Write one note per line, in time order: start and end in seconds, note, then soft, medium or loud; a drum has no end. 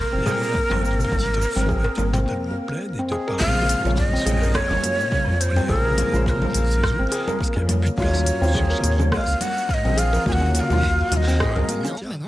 0.00 2.22 A#4 loud
0.13 0.21 F#1 medium
0.13 0.25 C4 medium
0.26 0.40 G#4 medium
0.26 low conga medium
0.26 darbuka dum medium
0.26 shaker medium
0.42 0.54 A#4 medium
0.42 shaker soft
0.54 0.69 A#3 medium
0.54 kick loud
0.54 shaker soft
0.70 1.04 G#1 medium
0.70 0.82 C4 medium
0.70 darbuka tek medium
0.70 low conga medium
0.83 0.98 A#3 medium
0.83 shaker medium
0.99 darbuka dum medium
0.99 shaker soft
1.12 1.46 G#1 loud
1.12 kick medium
1.12 low conga medium
1.12 shaker soft
1.42 shaker medium
1.56 1.90 G#1 medium
1.56 1.68 C4 medium
1.56 low conga medium
1.56 shaker soft
1.69 1.83 G#4 medium
1.69 kick loud
1.69 shaker soft
1.84 1.96 A#4 medium
1.84 darbuka ka medium
1.84 darbuka tek soft
1.97 2.26 G#1 medium
1.97 2.12 A#3 medium
1.97 darbuka ka soft
1.97 low conga medium
1.97 shaker medium
2.13 2.26 C4 medium
2.13 darbuka tek medium
2.13 darbuka dum medium
2.13 shaker soft
2.26 2.41 A#3 medium
2.99 3.11 C4 medium
3.12 3.26 G#4 loud
3.28 3.39 A#4 medium
3.39 3.75 A#1 medium
3.39 3.81 C#3 medium
3.39 3.81 F3 medium
3.39 3.81 G#3 medium
3.39 3.56 A#3 medium
3.39 3.82 C4 loud
3.39 3.93 F5 loud
3.39 kick loud
3.39 low conga medium
3.39 shaker soft
3.69 open hi-hat medium
3.69 shaker medium
3.83 4.18 A#1 medium
3.83 5.65 C#3 medium
3.83 5.66 F3 medium
3.83 5.66 G#3 medium
3.83 5.67 C#5 medium
3.83 low conga medium
3.83 shaker soft
3.98 4.56 D#5 loud
3.98 kick loud
3.98 shaker soft
4.13 4.25 C4 medium
4.26 4.60 A#1 medium
4.26 4.40 G#4 loud
4.26 open hi-hat loud
4.26 low conga medium
4.26 shaker medium
4.42 4.54 A#4 medium
4.42 shaker soft
4.55 4.69 A#3 medium
4.55 5.42 C#5 loud
4.55 kick loud
4.55 cross-stick medium
4.55 shaker soft
4.70 4.78 G#1 medium
4.70 4.83 C#4 medium
4.70 low conga medium
4.83 4.98 A#3 medium
4.83 open hi-hat medium
4.83 shaker medium
5.00 shaker soft
5.12 kick loud
5.12 low conga medium
5.12 shaker soft
5.27 5.61 F2 loud
5.41 5.71 C5 loud
5.41 open hi-hat loud
5.41 shaker medium
5.56 5.68 C4 medium
5.56 low conga medium
5.56 shaker soft
5.68 6.04 A#1 loud
5.68 5.78 C#3 medium
5.68 5.79 F3 medium
5.68 5.79 G#3 medium
5.68 5.79 C4 medium
5.68 5.84 G#4 loud
5.68 5.80 A4 loud
5.68 kick loud
5.68 shaker soft
5.80 6.26 A#4 loud
5.85 5.97 A#4 medium
5.97 6.12 A#3 medium
5.97 open hi-hat medium
5.97 low conga medium
5.97 shaker medium
6.12 6.47 A#1 medium
6.12 7.94 C#3 medium
6.12 7.95 F3 medium
6.12 7.95 G#3 medium
6.12 6.26 C#4 medium
6.12 7.96 C5 loud
6.12 shaker soft
6.26 6.41 A#3 medium
6.26 6.31 C5 medium
6.26 kick loud
6.26 shaker soft
6.30 7.66 A#4 medium
6.42 low conga medium
6.54 6.89 A#1 medium
6.54 open hi-hat loud
6.54 shaker medium
6.71 shaker soft
6.83 kick loud
6.83 cross-stick medium
6.83 low conga medium
6.83 shaker soft
6.99 7.07 G#1 medium
6.99 7.11 C4 medium
7.12 7.26 G#4 medium
7.12 open hi-hat medium
7.12 shaker medium
7.28 7.39 A#4 medium
7.28 low conga medium
7.28 shaker medium
7.40 7.55 A#3 medium
7.40 kick loud
7.40 shaker soft
7.56 7.90 F2 loud
7.56 7.68 C#4 medium
7.69 7.84 A#3 medium
7.69 open hi-hat medium
7.69 low conga medium
7.69 shaker medium
7.86 shaker soft
7.98 8.32 D#2 loud
7.98 8.38 F#3 medium
7.98 8.38 A#3 medium
7.98 8.39 C#4 medium
7.98 8.39 F4 loud
7.98 9.08 C#5 loud
7.98 kick loud
7.98 shaker soft
8.14 low conga medium
8.26 open hi-hat medium
8.26 shaker medium
8.41 8.75 D#2 medium
8.41 10.23 F#3 medium
8.41 10.23 A#3 medium
8.41 8.53 C4 medium
8.41 10.25 F4 medium
8.41 shaker soft
8.55 8.69 G#4 loud
8.55 kick loud
8.55 low conga medium
8.55 shaker soft
8.70 8.82 A#4 medium
8.83 9.18 D#2 medium
8.83 8.98 A#3 medium
8.83 open hi-hat medium
8.83 shaker medium
8.99 9.11 C#4 medium
8.99 low conga medium
8.99 shaker soft
9.12 9.27 A#3 medium
9.12 9.17 F#5 loud
9.12 kick loud
9.12 cross-stick medium
9.12 shaker soft
9.16 9.43 F5 loud
9.28 9.36 C#2 medium
9.41 9.72 F#5 loud
9.41 open hi-hat medium
9.41 low conga medium
9.41 shaker medium
9.58 shaker medium
9.69 9.75 F5 medium
9.69 kick loud
9.69 shaker soft
9.74 10.00 D#5 loud
9.85 10.18 A#1 medium
9.85 9.96 C4 medium
9.85 low conga medium
9.97 10.12 G#4 loud
9.97 10.27 F5 loud
9.97 open hi-hat medium
9.97 shaker medium
10.13 10.25 A#4 medium
10.13 shaker soft
10.26 10.61 D#2 loud
10.26 10.35 F#3 medium
10.26 10.40 A#3 medium
10.26 10.36 A#3 medium
10.26 10.36 C#4 medium
10.26 10.37 F4 medium
10.26 10.34 G#5 loud
10.26 kick loud
10.26 low conga medium
10.26 shaker soft
10.33 10.56 F#5 loud
10.41 10.54 C#4 medium
10.54 10.70 A#3 medium
10.54 10.61 F#5 medium
10.54 open hi-hat medium
10.54 shaker medium
10.60 11.13 F5 loud
10.69 11.04 D#2 medium
10.69 11.98 F#3 medium
10.69 11.98 A#3 medium
10.69 low conga medium
10.69 shaker soft
10.73 11.98 F4 loud
10.83 kick loud
10.83 shaker soft
11.12 11.46 D#2 medium
11.12 11.18 F5 medium
11.12 open hi-hat medium
11.12 low conga medium
11.12 shaker medium
11.17 11.70 D#5 medium
11.28 11.39 C4 medium
11.28 shaker soft
11.40 11.55 G#4 loud
11.40 kick loud
11.40 cross-stick medium
11.40 shaker soft
11.56 11.64 C#2 medium
11.56 11.68 A#4 medium
11.56 low conga medium
11.69 11.83 A#3 medium
11.69 open hi-hat medium
11.69 shaker medium
11.85 11.97 C#4 medium
11.85 shaker soft